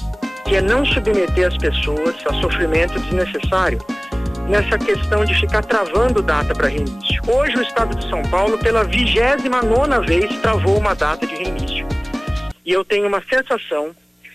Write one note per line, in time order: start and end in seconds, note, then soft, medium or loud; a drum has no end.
0.00 0.11 G#1 medium
0.00 3.17 C5 medium
0.00 3.17 D#5 medium
0.00 1.33 F#5 medium
0.00 3.16 A#5 medium
0.00 open hi-hat loud
0.13 cross-stick soft
0.13 closed hi-hat soft
0.22 0.41 C5 medium
0.22 snare loud
0.36 closed hi-hat medium
0.45 1.11 G#1 medium
0.45 2.26 C4 medium
0.45 2.26 D#4 medium
0.45 2.26 F#4 medium
0.45 2.26 G#4 medium
0.45 open hi-hat loud
0.59 kick medium
0.59 closed hi-hat medium
0.68 closed hi-hat medium
0.91 1.00 A#4 medium
0.91 kick loud
0.91 cross-stick medium
0.91 open hi-hat loud
1.05 1.11 A#4 medium
1.05 closed hi-hat medium
1.14 1.48 D#5 medium
1.14 snare loud
1.14 open hi-hat medium
1.28 1.80 C2 loud
1.28 kick loud
1.28 closed hi-hat soft
1.37 3.18 G#5 medium
1.37 open hi-hat loud
1.51 closed hi-hat soft
1.60 closed hi-hat medium
1.83 1.94 G#1 medium
1.83 open hi-hat loud
1.97 2.13 C5 medium
1.97 cross-stick soft
1.97 closed hi-hat soft
2.06 snare loud
2.20 closed hi-hat medium
2.29 2.72 G#1 medium
2.29 3.19 C4 medium
2.29 3.19 D#4 medium
2.29 3.19 F#4 medium
2.29 3.19 G#4 medium
2.29 open hi-hat loud
2.42 kick medium
2.42 closed hi-hat medium
2.52 closed hi-hat medium
2.74 3.17 F#1 medium
2.74 2.86 A#4 medium
2.74 kick loud
2.74 cross-stick medium
2.74 open hi-hat loud
2.88 3.26 D#5 loud
2.88 closed hi-hat medium
2.97 snare loud
3.11 kick loud
3.11 closed hi-hat soft
3.11 high conga medium
3.20 12.51 C#5 medium
3.20 12.51 F5 medium
3.20 10.72 G#5 medium
3.20 6.83 C6 medium
3.20 open hi-hat loud
3.34 closed hi-hat soft
3.43 3.62 A#1 medium
3.43 kick loud
3.43 closed hi-hat medium
3.57 snare medium
3.66 3.77 A#1 medium
3.66 open hi-hat medium
3.80 cross-stick soft
3.80 closed hi-hat soft
3.89 4.08 C#5 medium
3.89 snare loud
4.03 closed hi-hat medium
4.12 4.78 A#1 medium
4.12 5.93 A#3 medium
4.12 5.93 C#4 medium
4.12 5.93 F4 medium
4.12 5.93 G#4 medium
4.12 open hi-hat loud
4.26 kick medium
4.26 closed hi-hat medium
4.35 closed hi-hat medium
4.58 4.67 A#4 medium
4.58 kick loud
4.58 cross-stick medium
4.58 open hi-hat loud
4.71 4.77 A#4 medium
4.71 closed hi-hat medium
4.80 5.14 D#5 medium
4.80 snare loud
4.80 open hi-hat medium
4.94 5.46 D#2 loud
4.94 kick loud
4.94 closed hi-hat medium
5.03 open hi-hat loud
5.17 5.34 F5 medium
5.17 closed hi-hat soft
5.26 closed hi-hat medium
5.49 5.60 A#1 medium
5.49 open hi-hat loud
5.63 cross-stick soft
5.63 closed hi-hat soft
5.72 5.91 D#5 medium
5.72 snare loud
5.86 closed hi-hat medium
5.95 6.38 A#1 medium
5.95 6.86 A#3 medium
5.95 6.86 C#4 medium
5.95 6.86 F4 medium
5.95 6.86 G#4 medium
5.95 open hi-hat loud
6.09 kick medium
6.09 closed hi-hat medium
6.18 closed hi-hat medium
6.32 6.39 C#5 medium
6.41 6.84 G#1 medium
6.41 6.50 D#5 medium
6.41 kick loud
6.41 cross-stick medium
6.41 open hi-hat loud
6.55 6.61 D#5 medium
6.55 closed hi-hat medium
6.64 snare loud
6.78 kick loud
6.78 closed hi-hat medium
6.78 high conga medium
6.87 12.51 A#5 medium
6.87 open hi-hat loud
7.00 closed hi-hat soft
7.09 7.29 F#1 loud
7.09 kick loud
7.09 closed hi-hat medium
7.23 snare medium
7.32 7.44 F#1 medium
7.32 open hi-hat loud
7.46 cross-stick soft
7.46 closed hi-hat soft
7.55 7.74 C#5 medium
7.55 snare loud
7.69 closed hi-hat medium
7.78 8.44 F#1 medium
7.78 9.59 A#3 medium
7.78 9.59 F4 medium
7.78 9.59 F#4 medium
7.78 9.59 G#4 medium
7.78 open hi-hat loud
7.92 kick medium
7.92 closed hi-hat medium
8.01 closed hi-hat medium
8.24 8.33 A#4 medium
8.24 kick loud
8.24 cross-stick medium
8.24 open hi-hat loud
8.38 8.44 A#4 medium
8.38 closed hi-hat medium
8.47 8.81 D#5 medium
8.47 snare loud
8.47 open hi-hat medium
8.61 9.13 A#1 loud
8.61 kick loud
8.61 closed hi-hat medium
8.70 open hi-hat loud
8.84 closed hi-hat soft
8.93 closed hi-hat medium
8.93 high conga medium
9.07 snare medium
9.16 9.27 F#1 medium
9.16 open hi-hat loud
9.30 9.46 C#5 medium
9.30 cross-stick medium
9.30 closed hi-hat soft
9.39 snare loud
9.53 closed hi-hat medium
9.61 10.04 F#1 medium
9.61 10.75 A#3 medium
9.61 10.75 F4 medium
9.61 10.75 F#4 medium
9.61 10.75 G#4 medium
9.61 open hi-hat loud
9.75 kick medium
9.75 closed hi-hat medium
9.85 closed hi-hat medium
10.07 10.18 C#2 loud
10.07 10.19 A#4 medium
10.07 kick loud
10.07 cross-stick medium
10.07 open hi-hat loud
10.21 10.67 D#5 loud
10.21 closed hi-hat medium
10.30 snare loud
10.44 kick loud
10.44 closed hi-hat medium
10.44 high conga medium
10.53 10.72 F#2 loud
10.53 open hi-hat loud
10.67 snare medium
10.67 open hi-hat medium
10.75 10.95 D#1 loud
10.75 12.51 F#5 medium
10.75 kick loud
10.75 closed hi-hat medium
10.75 shekere soft
10.90 snare medium
10.99 11.10 D#1 medium
10.99 open hi-hat loud
10.99 shekere medium
11.13 cross-stick medium
11.13 closed hi-hat soft
11.13 shekere medium
11.22 11.40 C#5 medium
11.22 snare loud
11.22 shekere soft
11.36 closed hi-hat medium
11.45 12.10 D#1 medium
11.45 12.51 C#4 medium
11.45 12.51 D#4 medium
11.45 12.51 F#4 medium
11.45 12.51 A#4 medium
11.45 open hi-hat loud
11.45 shekere loud
11.58 kick medium
11.58 closed hi-hat medium
11.58 shekere soft
11.67 closed hi-hat medium
11.67 shekere soft
11.90 11.99 A#4 medium
11.90 kick loud
11.90 cross-stick medium
11.90 open hi-hat loud
11.90 shekere medium
12.04 12.10 A#4 medium
12.04 closed hi-hat medium
12.04 shekere soft
12.13 12.47 D#5 medium
12.13 snare loud
12.13 open hi-hat medium
12.13 shekere soft
12.27 12.51 G#1 loud
12.27 kick loud
12.27 closed hi-hat medium
12.36 open hi-hat loud
12.36 shekere loud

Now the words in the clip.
que é não submeter as pessoas a sofrimento desnecessário nessa questão de ficar travando data para reinício. Hoje o Estado de São Paulo, pela vigésima nona vez, travou uma data de reinício. E eu tenho uma sensação